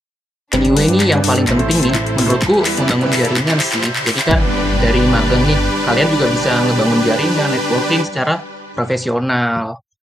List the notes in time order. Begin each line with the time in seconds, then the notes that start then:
0.53 G1 G3 B3 D4 G4 B4, clap, closed hi-hat, riser
0.65 closed hi-hat
0.76 G2 G3 B3 D4 B4, open hi-hat
0.88 G2 D4 G4 D5, closed hi-hat
1.00 clap, closed hi-hat
1.11 G2 G3 B3 D4 B4, closed hi-hat
1.24 G2 D4 G4 A4, open hi-hat
1.36 closed hi-hat
1.47 A1 A3 C4 E4 A4 C5, clap, closed hi-hat
1.59 A2 A3 C4 E4 C5, closed hi-hat
1.71 open hi-hat
1.83 A1 E4 A4 C5, closed hi-hat
1.94 A2 A3 C4 E4 C5, clap, closed hi-hat
2.07 closed hi-hat
2.18 A1 E4 A4 C5, open hi-hat
2.30 A3 C4 E4 C5, closed hi-hat
2.42 E2 E3 E4 G4 B4, kick, clap, closed hi-hat
2.54 closed hi-hat
2.65 G3 B3 E4 B4, clap, open hi-hat
2.77 E2 E4 G4 D5, closed hi-hat
2.89 kick, clap, closed hi-hat
3.00 G3 B3 E4 B4, closed hi-hat
3.13 E2 E4 G4 A4, clap, open hi-hat
3.25 closed hi-hat
3.36 C2 C3 C4 E4 G4 C5, kick, clap, closed hi-hat
3.48 C3 G3 C4 E4 C5, clap, closed hi-hat
3.60 clap, open hi-hat
3.72 C2 E4 G4 C5, clap, closed hi-hat
3.83 C3 G3 C4 E4 C5, kick, clap, closed hi-hat
3.96 clap, closed hi-hat
4.07 C2 E4 G4 C5, clap, open hi-hat
4.19 G2 G3 C4 E4 C5, clap, closed hi-hat
4.29 G1 G3 B3 D4 G4 B4 D5, kick, impact